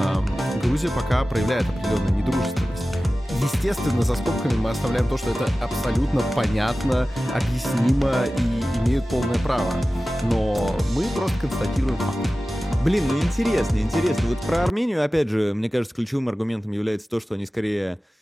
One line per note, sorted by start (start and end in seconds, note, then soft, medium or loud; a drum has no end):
0.00 0.13 C3 medium
0.00 0.24 G3 medium
0.00 0.24 C4 medium
0.00 0.15 D4 medium
0.00 0.25 D4 medium
0.00 0.15 E4 medium
0.00 0.25 E4 medium
0.00 0.86 E4 medium
0.00 0.15 A#4 medium
0.00 0.25 A#4 medium
0.00 0.15 C5 loud
0.00 0.86 D5 medium
0.00 0.86 A#5 medium
0.00 finger snap medium
0.00 closed hi-hat medium
0.15 0.34 C2 loud
0.15 kick loud
0.15 closed hi-hat medium
0.27 0.36 G3 medium
0.27 0.36 C4 medium
0.27 0.36 D4 medium
0.27 0.36 E4 medium
0.27 0.36 A#4 loud
0.27 finger snap medium
0.38 0.49 C3 medium
0.38 0.86 G3 medium
0.38 0.86 C4 medium
0.38 0.51 D4 loud
0.38 0.86 D4 medium
0.38 0.86 E4 medium
0.38 0.52 E4 loud
0.38 0.52 A#4 loud
0.38 0.86 A#4 loud
0.38 0.52 C5 loud
0.38 open hi-hat loud
0.51 0.61 C2 soft
0.51 closed hi-hat medium
0.63 0.73 C2 loud
0.63 0.86 D4 medium
0.63 0.86 E4 medium
0.63 0.87 A#4 medium
0.63 0.86 C5 loud
0.63 kick loud
0.63 snare loud
0.63 closed hi-hat medium
0.87 0.98 F1 medium
0.87 1.26 E4 loud
0.87 1.26 F4 medium
0.87 1.26 A4 medium
0.87 1.27 C5 loud
0.87 3.03 E5 medium
0.87 3.03 A5 medium
0.87 open hi-hat loud
1.00 1.09 F1 loud
1.00 closed hi-hat medium
1.11 1.22 F2 loud
1.11 1.25 F3 medium
1.11 1.25 A3 medium
1.11 1.25 C4 medium
1.11 1.25 E4 medium
1.11 1.25 A4 medium
1.11 kick loud
1.11 closed hi-hat medium
1.35 1.46 F1 medium
1.35 1.49 F3 medium
1.35 1.49 A3 medium
1.35 1.49 C4 medium
1.35 1.49 E4 medium
1.35 1.49 A4 loud
1.35 muted clean electric guitar stroke soft
1.35 open hi-hat loud
1.48 1.58 F2 soft
1.48 1.66 E4 medium
1.48 1.66 F4 medium
1.48 1.66 A4 medium
1.48 1.66 C5 loud
1.48 closed hi-hat medium
1.59 1.70 F2 medium
1.59 1.81 F3 medium
1.59 1.81 A3 medium
1.59 1.81 C4 medium
1.59 1.81 E4 medium
1.59 1.81 A4 medium
1.59 kick loud
1.59 snare loud
1.59 closed hi-hat medium
1.83 1.94 F1 medium
1.83 2.18 F3 medium
1.83 2.18 A3 medium
1.83 2.18 C4 medium
1.83 2.08 E4 medium
1.83 2.08 F4 medium
1.83 2.18 A4 medium
1.83 2.08 A4 medium
1.83 2.08 C5 loud
1.83 2.18 E5 medium
1.83 open hi-hat loud
1.97 2.06 F1 medium
1.97 finger snap medium
1.97 closed hi-hat medium
2.08 2.28 F2 loud
2.08 kick loud
2.08 closed hi-hat medium
2.21 2.30 F3 medium
2.21 2.30 A3 medium
2.21 2.30 C4 medium
2.21 2.30 E4 medium
2.21 2.30 A4 medium
2.32 2.43 F1 medium
2.32 3.02 F3 medium
2.32 3.02 A3 medium
2.32 3.02 C4 medium
2.32 2.45 E4 loud
2.32 2.45 F4 loud
2.32 2.45 A4 loud
2.32 3.03 A4 loud
2.32 2.45 C5 loud
2.32 3.02 E5 medium
2.32 open hi-hat loud
2.45 2.54 F2 soft
2.45 finger snap medium
2.45 closed hi-hat medium
2.56 2.67 F2 loud
2.56 2.81 E4 medium
2.56 2.81 F4 medium
2.56 2.81 A4 medium
2.56 2.81 C5 loud
2.56 kick loud
2.56 snare loud
2.56 closed hi-hat soft
2.81 2.91 F1 loud
2.81 open hi-hat loud
2.93 3.03 F1 medium
2.93 finger snap medium
2.93 closed hi-hat medium
3.05 3.15 G2 loud
3.05 3.18 G3 medium
3.05 3.19 A#3 medium
3.05 3.19 D4 medium
3.05 3.18 F4 loud
3.05 3.19 F4 medium
3.05 6.88 G4 medium
3.05 3.18 G4 loud
3.05 3.18 A#4 loud
3.05 3.19 A#4 medium
3.05 3.18 D5 loud
3.05 6.88 F5 medium
3.05 8.57 A#5 medium
3.05 kick loud
3.05 closed hi-hat medium
3.05 ride medium
3.29 3.39 G1 medium
3.29 3.43 G3 medium
3.29 3.43 A#3 medium
3.29 3.43 D4 medium
3.29 3.43 F4 medium
3.29 3.43 A#4 loud
3.29 muted clean electric guitar stroke soft
3.29 open hi-hat loud
3.42 3.51 G2 soft
3.42 3.60 F4 medium
3.42 3.60 G4 medium
3.42 3.60 A#4 medium
3.42 3.60 D5 medium
3.42 closed hi-hat medium
3.53 3.64 G2 medium
3.53 3.75 G3 medium
3.53 3.75 A#3 medium
3.53 3.75 D4 medium
3.53 3.75 F4 medium
3.53 3.75 A#4 medium
3.53 kick loud
3.53 snare loud
3.53 closed hi-hat medium
3.53 ride medium
3.77 3.88 G1 medium
3.77 4.11 G3 medium
3.77 4.11 A#3 medium
3.77 4.12 D4 medium
3.77 4.02 F4 medium
3.77 4.12 F4 medium
3.77 4.02 G4 medium
3.77 4.02 A#4 medium
3.77 4.12 A#4 medium
3.77 4.02 D5 loud
3.77 open hi-hat loud
3.90 4.00 G1 medium
3.90 finger snap medium
3.90 closed hi-hat medium
4.02 4.21 G2 loud
4.02 kick loud
4.02 closed hi-hat medium
4.02 ride medium
4.14 4.23 G3 medium
4.14 4.23 A#3 medium
4.14 4.23 D4 medium
4.14 4.24 F4 medium
4.14 4.24 A#4 medium
4.14 finger snap medium
4.25 4.36 G1 medium
4.25 4.95 G3 medium
4.25 4.96 A#3 medium
4.25 4.96 D4 medium
4.25 4.39 F4 loud
4.25 4.96 F4 medium
4.25 4.39 G4 loud
4.25 4.39 A#4 loud
4.25 4.96 A#4 loud
4.25 4.39 D5 loud
4.25 open hi-hat loud
4.39 4.48 G2 soft
4.39 closed hi-hat medium
4.50 4.60 G2 loud
4.50 4.74 F4 medium
4.50 4.74 G4 medium
4.50 4.75 A#4 medium
4.50 4.75 D5 loud
4.50 kick loud
4.50 snare loud
4.50 closed hi-hat soft
4.50 ride medium
4.74 4.84 G1 loud
4.74 open hi-hat loud
4.87 4.96 G1 loud
4.87 closed hi-hat medium
4.98 5.09 G2 loud
4.98 5.12 G3 medium
4.98 5.12 A#3 medium
4.98 5.12 D4 medium
4.98 5.11 F4 loud
4.98 5.12 F4 medium
4.98 5.11 G4 loud
4.98 5.11 A#4 loud
4.98 5.12 A#4 medium
4.98 5.11 D5 loud
4.98 kick loud
4.98 closed hi-hat medium
4.98 ride medium
5.22 5.33 G1 medium
5.22 5.36 G3 medium
5.22 5.36 A#3 medium
5.22 5.36 D4 medium
5.22 5.36 F4 medium
5.22 5.37 A#4 loud
5.22 muted clean electric guitar stroke soft
5.22 open hi-hat loud
5.35 5.45 G2 soft
5.35 5.53 F4 medium
5.35 5.53 G4 medium
5.35 5.53 A#4 medium
5.35 5.53 D5 loud
5.35 closed hi-hat medium
5.47 5.57 G2 medium
5.47 5.68 G3 medium
5.47 5.68 A#3 medium
5.47 5.68 D4 medium
5.47 5.68 F4 medium
5.47 5.69 A#4 medium
5.47 kick loud
5.47 snare loud
5.47 closed hi-hat medium
5.47 ride medium
5.71 5.81 G1 medium
5.71 6.05 G3 medium
5.71 6.05 A#3 medium
5.71 6.05 D4 medium
5.71 5.95 F4 medium
5.71 6.05 F4 medium
5.71 5.95 G4 medium
5.71 5.96 A#4 medium
5.71 6.05 A#4 medium
5.71 5.96 D5 medium
5.71 open hi-hat loud
5.84 5.93 G1 medium
5.84 finger snap medium
5.84 closed hi-hat medium
5.95 6.15 G2 loud
5.95 kick loud
5.95 closed hi-hat medium
5.95 ride medium
6.08 6.17 G3 medium
6.08 6.17 A#3 medium
6.08 6.17 D4 medium
6.08 6.17 F4 medium
6.08 6.17 A#4 medium
6.19 6.30 G1 medium
6.19 6.89 G3 medium
6.19 6.89 A#3 medium
6.19 6.89 D4 medium
6.19 6.32 F4 loud
6.19 6.90 F4 medium
6.19 6.32 G4 loud
6.19 6.32 A#4 loud
6.19 6.90 A#4 loud
6.19 6.32 D5 loud
6.19 open hi-hat loud
6.32 6.41 G2 soft
6.32 finger snap medium
6.32 closed hi-hat medium
6.43 6.54 G2 loud
6.43 6.68 F4 medium
6.43 6.68 G4 medium
6.43 6.68 A#4 medium
6.43 6.68 D5 loud
6.43 kick loud
6.43 snare loud
6.43 closed hi-hat medium
6.43 ride medium
6.68 6.78 G1 medium
6.68 open hi-hat loud
6.80 6.90 G1 medium
6.80 finger snap medium
6.80 closed hi-hat medium
6.92 7.02 C2 loud
6.92 7.05 G3 medium
6.92 7.06 C4 medium
6.92 7.06 D4 medium
6.92 7.05 E4 loud
6.92 8.60 E4 medium
6.92 7.06 E4 medium
6.92 7.05 A#4 loud
6.92 7.06 A#4 medium
6.92 7.05 C5 loud
6.92 8.60 D5 medium
6.92 7.05 D5 loud
6.92 kick loud
6.92 closed hi-hat medium
6.92 ride medium
7.16 7.26 C3 medium
7.16 7.30 G3 medium
7.16 7.30 C4 medium
7.16 7.30 D4 medium
7.16 7.30 E4 medium
7.16 7.30 A#4 loud
7.16 muted clean electric guitar stroke soft
7.16 open hi-hat loud
7.29 7.38 C2 soft
7.29 7.47 E4 medium
7.29 7.47 A#4 medium
7.29 7.47 C5 medium
7.29 7.47 D5 loud
7.29 closed hi-hat medium
7.40 7.51 C2 medium
7.40 7.62 G3 medium
7.40 7.62 C4 medium
7.40 7.62 D4 medium
7.40 7.62 E4 medium
7.40 7.62 A#4 medium
7.40 kick loud
7.40 snare loud
7.40 closed hi-hat medium
7.40 ride medium
7.64 7.75 C3 medium
7.64 7.98 G3 medium
7.64 7.99 C4 medium
7.64 7.99 D4 medium
7.64 7.89 E4 medium
7.64 7.99 E4 medium
7.64 7.89 A#4 medium
7.64 7.99 A#4 medium
7.64 7.89 C5 medium
7.64 7.89 D5 loud
7.64 open hi-hat loud
7.77 7.87 C3 medium
7.77 finger snap medium
7.77 closed hi-hat medium
7.89 8.09 C2 loud
7.89 kick loud
7.89 closed hi-hat medium
7.89 ride medium
8.01 8.10 G3 medium
8.01 8.10 C4 medium
8.01 8.10 D4 medium
8.01 8.10 E4 medium
8.01 8.11 A#4 loud
8.01 finger snap medium
8.13 8.23 C3 medium
8.13 8.60 G3 loud
8.13 8.60 C4 medium
8.13 8.60 D4 medium
8.13 8.26 E4 loud
8.13 8.60 E4 medium
8.13 8.26 A#4 loud
8.13 8.60 A#4 loud
8.13 8.26 C5 loud
8.13 8.26 D5 loud
8.13 open hi-hat loud
8.26 8.35 C2 soft
8.26 closed hi-hat medium
8.37 8.48 C2 loud
8.37 8.61 E4 medium
8.37 8.61 A#4 medium
8.37 8.61 C5 medium
8.37 8.62 D5 loud
8.37 kick loud
8.37 snare loud
8.37 closed hi-hat medium
8.37 ride medium
8.61 8.72 F1 medium
8.61 9.01 F4 loud
8.61 10.77 F4 medium
8.61 9.01 A4 medium
8.61 9.01 C5 medium
8.61 10.77 E5 medium
8.61 9.01 E5 loud
8.61 10.77 A5 medium
8.61 open hi-hat loud
8.74 8.83 F1 loud
8.74 closed hi-hat medium
8.85 8.96 F2 loud
8.85 8.99 F3 medium
8.85 8.99 A3 medium
8.85 8.99 C4 medium
8.85 8.99 E4 medium
8.85 8.99 A4 medium
8.85 kick loud
8.85 closed hi-hat medium
8.85 ride medium
9.09 9.20 F1 medium
9.09 9.23 F3 medium
9.09 9.23 A3 medium
9.09 9.23 C4 medium
9.09 9.24 E4 medium
9.09 9.24 A4 loud
9.09 muted clean electric guitar stroke soft
9.09 open hi-hat loud
9.22 9.32 F2 soft
9.22 9.40 F4 medium
9.22 9.40 A4 medium
9.22 9.40 C5 medium
9.22 9.41 E5 medium
9.22 closed hi-hat medium
9.34 9.44 F2 medium
9.34 9.55 F3 medium
9.34 9.55 A3 medium
9.34 9.55 C4 medium
9.34 9.56 E4 medium
9.34 9.56 A4 medium
9.34 kick loud
9.34 snare loud
9.34 closed hi-hat medium
9.34 ride medium
9.58 9.69 F1 medium
9.58 9.92 F3 medium
9.58 9.92 A3 medium
9.58 9.92 C4 medium
9.58 9.82 F4 medium
9.58 9.82 A4 medium
9.58 9.92 A4 medium
9.58 9.82 C5 medium
9.58 9.92 E5 medium
9.58 9.83 E5 medium
9.58 open hi-hat loud
9.71 9.80 F1 medium
9.71 finger snap medium
9.71 closed hi-hat medium
9.83 10.02 F2 loud
9.83 kick loud
9.83 closed hi-hat medium
9.83 ride medium
9.95 10.04 F3 medium
9.95 10.04 A3 medium
9.95 10.04 C4 medium
9.95 10.04 E4 medium
9.95 10.04 A4 loud
10.06 10.32 F1 medium
10.06 10.19 F4 loud
10.06 10.19 A4 loud
10.06 10.19 C5 loud
10.06 10.19 E5 loud
10.06 open hi-hat loud
10.19 finger snap medium
10.19 closed hi-hat medium
10.31 10.41 F2 loud
10.31 10.55 F4 medium
10.31 10.55 A4 medium
10.31 10.55 C5 medium
10.31 10.55 E5 loud
10.31 kick loud
10.31 snare loud
10.31 closed hi-hat medium
10.31 ride medium
10.54 10.65 F1 medium
10.54 10.76 F3 medium
10.54 10.76 A3 medium
10.54 10.76 C4 medium
10.54 10.77 E4 medium
10.54 10.77 A4 loud
10.54 open hi-hat loud
10.68 10.77 F1 loud
10.68 finger snap medium
10.68 closed hi-hat medium
10.79 10.89 G2 loud
10.79 10.92 G3 medium
10.79 10.93 A#3 medium
10.79 10.93 D4 medium
10.79 10.92 F4 loud
10.79 10.93 F4 medium
10.79 10.92 G4 loud
10.79 14.63 G4 medium
10.79 10.92 A#4 loud
10.79 10.93 A#4 medium
10.79 10.92 D5 loud
10.79 14.63 F5 medium
10.79 14.70 A#5 medium
10.79 kick loud
10.79 closed hi-hat medium
10.79 ride medium
10.79 crash medium
11.03 11.14 G1 medium
11.03 11.17 G3 medium
11.03 11.17 A#3 medium
11.03 11.17 D4 medium
11.03 11.17 F4 medium
11.03 11.17 A#4 loud
11.03 muted clean electric guitar stroke soft
11.03 open hi-hat loud
11.16 11.25 G2 soft
11.16 11.34 F4 medium
11.16 11.34 G4 medium
11.16 11.34 A#4 medium
11.16 11.34 D5 loud
11.16 closed hi-hat medium
11.27 11.38 G2 medium
11.27 11.49 G3 medium
11.27 11.49 A#3 medium
11.27 11.49 D4 medium
11.27 11.49 F4 medium
11.27 11.49 A#4 medium
11.27 kick loud
11.27 snare loud
11.27 closed hi-hat medium
11.27 ride medium
11.51 11.62 G1 medium
11.51 11.85 G3 medium
11.51 11.85 A#3 medium
11.51 11.86 D4 medium
11.51 11.76 F4 medium
11.51 11.86 F4 medium
11.51 11.76 G4 medium
11.51 11.76 A#4 medium
11.51 11.86 A#4 medium
11.51 11.76 D5 loud
11.51 open hi-hat loud
11.64 11.74 G1 medium
11.64 finger snap medium
11.64 closed hi-hat medium
11.76 11.96 G2 loud
11.76 kick loud
11.76 closed hi-hat medium
11.76 ride medium
11.88 11.97 G3 medium
11.88 11.97 A#3 medium
11.88 11.97 D4 medium
11.88 11.98 F4 medium
11.88 11.98 A#4 medium
11.88 finger snap medium
11.99 12.10 G1 medium
11.99 12.70 G3 medium
11.99 12.70 A#3 medium
11.99 12.70 D4 medium
11.99 12.13 F4 loud
11.99 12.70 F4 medium
11.99 12.13 G4 loud
11.99 12.13 A#4 loud
11.99 12.70 A#4 loud
11.99 12.13 D5 loud
11.99 open hi-hat loud
12.13 12.22 G2 soft
12.13 closed hi-hat medium
12.24 12.35 G2 medium
12.24 12.48 F4 medium
12.24 12.49 G4 medium
12.24 12.49 A#4 medium
12.24 12.49 D5 loud
12.24 kick loud
12.24 snare loud
12.24 closed hi-hat medium
12.24 ride medium
12.49 12.59 G1 medium
12.49 open hi-hat loud
12.61 12.71 G1 loud
12.61 closed hi-hat medium
12.72 12.83 G2 loud
12.72 12.86 G3 medium
12.72 12.86 A#3 medium
12.72 12.86 D4 medium
12.72 12.85 F4 loud
12.72 12.86 F4 medium
12.72 12.85 G4 loud
12.72 12.85 A#4 loud
12.72 12.86 A#4 medium
12.72 12.86 D5 loud
12.72 kick loud
12.72 closed hi-hat medium
12.72 ride medium
12.97 13.07 G1 medium
12.97 13.10 G3 loud
12.97 13.10 A#3 medium
12.97 13.10 D4 medium
12.97 13.11 F4 medium
12.97 13.11 A#4 loud
12.97 muted clean electric guitar stroke soft
12.97 open hi-hat loud
13.09 13.19 G2 soft
13.09 13.27 F4 medium
13.09 13.27 G4 medium
13.09 13.28 A#4 medium
13.09 13.28 D5 loud
13.09 closed hi-hat medium
13.21 13.31 G2 medium
13.21 13.42 G3 medium
13.21 13.43 A#3 medium
13.21 13.43 D4 medium
13.21 13.43 F4 medium
13.21 13.43 A#4 medium
13.21 kick loud
13.21 snare loud
13.21 closed hi-hat medium
13.21 ride medium
13.45 13.56 G1 medium
13.45 13.79 G3 medium
13.45 13.79 A#3 medium
13.45 13.79 D4 medium
13.45 13.69 F4 medium
13.45 13.79 F4 medium
13.45 13.70 G4 medium
13.45 13.70 A#4 medium
13.45 13.79 A#4 medium
13.45 13.70 D5 loud
13.45 open hi-hat loud
13.58 13.67 G1 medium
13.58 finger snap medium
13.58 closed hi-hat medium
13.70 13.89 G2 loud
13.70 kick loud
13.70 closed hi-hat medium
13.70 ride medium
13.82 13.91 G3 medium
13.82 13.91 A#3 medium
13.82 13.91 D4 medium
13.82 13.91 F4 medium
13.82 13.91 A#4 medium
13.93 14.04 G1 medium
13.93 14.63 G3 loud
13.93 14.63 A#3 medium
13.93 14.64 D4 medium
13.93 14.06 F4 loud
13.93 14.64 F4 medium
13.93 14.06 G4 loud
13.93 14.07 A#4 loud
13.93 14.64 A#4 loud
13.93 14.07 F5 loud
13.93 open hi-hat loud
14.06 14.16 G2 soft
14.06 finger snap medium
14.06 closed hi-hat medium
14.18 14.28 G2 loud
14.18 14.42 F4 medium
14.18 14.42 G4 medium
14.18 14.42 A#4 medium
14.18 14.42 D5 loud
14.18 kick loud
14.18 snare loud
14.18 closed hi-hat medium
14.18 ride medium
14.42 14.52 G1 medium
14.42 open hi-hat loud
14.55 14.64 G1 medium
14.55 finger snap medium
14.55 closed hi-hat medium
14.66 14.70 C2 loud
14.66 14.70 G3 medium
14.66 14.70 C4 medium
14.66 14.70 D4 medium
14.66 14.70 E4 loud
14.66 14.70 E4 medium
14.66 14.70 A#4 loud
14.66 14.70 C5 loud
14.66 14.70 D5 medium
14.66 14.70 D5 loud
14.66 kick loud
14.66 closed hi-hat medium
14.66 ride medium